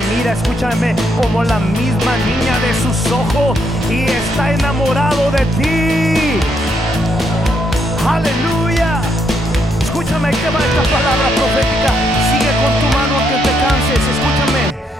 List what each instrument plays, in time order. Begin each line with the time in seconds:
Already playing: picked electric bass A1, distorted electric guitar A2 E3 A3, tonewheel organ A3 E4 B4
0.19 picked electric bass A1, distorted electric guitar A2 E3, closed hi-hat
0.45 picked electric bass A1, distorted electric guitar A2 E3, kick, closed hi-hat
0.70 picked electric bass A1, distorted electric guitar A2 E3, closed hi-hat
0.97 picked electric bass A1, distorted electric guitar A2 E3, snare, closed hi-hat
1.23 distorted electric guitar A2 E3, kick, closed hi-hat
1.49 picked electric bass A1, distorted electric guitar A2 E3, kick, closed hi-hat
1.75 picked electric bass A1, distorted electric guitar A2 E3, closed hi-hat
1.99 picked electric bass A1, distorted electric guitar A2 E3 A3, snare, closed hi-hat
2.26 picked electric bass E1, distorted electric guitar E2 B2 E3, tonewheel organ E3 B3 F#4, high tom
2.41 snare
2.52 picked electric bass A1, distorted electric guitar A2 E3 A3, tonewheel organ A3 E4 B4, closed hi-hat
2.78 picked electric bass A1, distorted electric guitar A2 E3, closed hi-hat
3.04 picked electric bass A1, distorted electric guitar A2 E3, snare, closed hi-hat
3.30 distorted electric guitar A2 E3, kick, closed hi-hat
3.55 picked electric bass A1, distorted electric guitar A2 E3, kick, closed hi-hat
3.81 picked electric bass A1, distorted electric guitar A2 E3, closed hi-hat
4.07 picked electric bass A1, distorted electric guitar A2 E3 A3, snare, closed hi-hat
4.34 picked electric bass A1, distorted electric guitar A2 E3, closed hi-hat
4.59 picked electric bass A1, distorted electric guitar A2 E3, kick, closed hi-hat
4.86 picked electric bass A1, distorted electric guitar A2 E3, closed hi-hat
5.11 picked electric bass A1, distorted electric guitar A2 E3, snare, closed hi-hat
5.38 distorted electric guitar A2 E3, kick, closed hi-hat
5.63 picked electric bass A1, distorted electric guitar A2 E3, kick, closed hi-hat
5.89 picked electric bass A1, distorted electric guitar A2 E3, closed hi-hat
6.15 picked electric bass G1, distorted electric guitar G2 D3 G3, tonewheel organ G3 D4 A4, snare, closed hi-hat
6.41 picked electric bass D2, distorted electric guitar D3 A3 D4, tonewheel organ A4 E5, kick, closed hi-hat
6.66 picked electric bass A1, distorted electric guitar A2 E3 A3, tonewheel organ A3 E4 B4, closed hi-hat
6.93 picked electric bass A1, distorted electric guitar A2 E3, closed hi-hat
7.19 picked electric bass A1, distorted electric guitar A2 E3, snare, closed hi-hat
7.45 distorted electric guitar A2 E3, kick, closed hi-hat
7.72 picked electric bass A1, distorted electric guitar A2 E3, kick, closed hi-hat
7.98 picked electric bass A1, distorted electric guitar A2 E3, closed hi-hat
8.24 picked electric bass A1, distorted electric guitar A2 E3 A3, snare, closed hi-hat
8.51 picked electric bass A1, distorted electric guitar A2 E3, closed hi-hat
8.76 picked electric bass A1, distorted electric guitar A2 E3, kick, closed hi-hat
9.02 picked electric bass A1, distorted electric guitar A2 E3, closed hi-hat
9.28 picked electric bass A1, distorted electric guitar A2 E3, snare, closed hi-hat
9.54 distorted electric guitar A2 E3, kick, closed hi-hat
9.81 picked electric bass A1, distorted electric guitar A2 E3, kick, closed hi-hat
10.07 picked electric bass A1, distorted electric guitar A2 E3, closed hi-hat
10.32 picked electric bass A1, distorted electric guitar A2 E3 A3, snare, closed hi-hat
10.58 picked electric bass E1, distorted electric guitar E2 B2 E3, tonewheel organ E3 B3 F#4, lead electric guitar B4, snare
10.71 floor tom
10.85 picked electric bass A1, distorted electric guitar A2 E3 A3, tonewheel organ A3 E4 B4, lead electric guitar C#5, kick, crash
11.11 picked electric bass A1, crash
11.36 picked electric bass A1, lead electric guitar E5, snare, crash
11.62 picked electric bass A1, distorted electric guitar A2 E3 A3, kick, crash
11.88 picked electric bass A1, lead electric guitar F#5, kick, crash
12.14 picked electric bass A1, distorted electric guitar A2 E3 A3, crash
12.40 picked electric bass A1, distorted electric guitar A2 E3 A3, lead electric guitar E5, snare, crash
12.66 crash
12.92 picked electric bass D2, distorted electric guitar D3 A3 D4, tonewheel organ D4 A4 E5, lead electric guitar D5, kick, crash
13.18 lead electric guitar F#5, crash
13.44 picked electric bass D2, snare, crash
13.70 picked electric bass D2, distorted electric guitar D3 A3 D4, kick, crash
13.95 picked electric bass D2, kick, crash
14.22 picked electric bass D2, distorted electric guitar D3 A3 D4, crash
14.47 picked electric bass D2, distorted electric guitar D3 A3 D4, snare, crash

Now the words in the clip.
mira, escúchame, como la misma niña de sus ojos y está enamorado de ti. Aleluya. Escúchame, ahí te va esta palabra profética. Sigue con tu mano aunque te canses. Escúchame,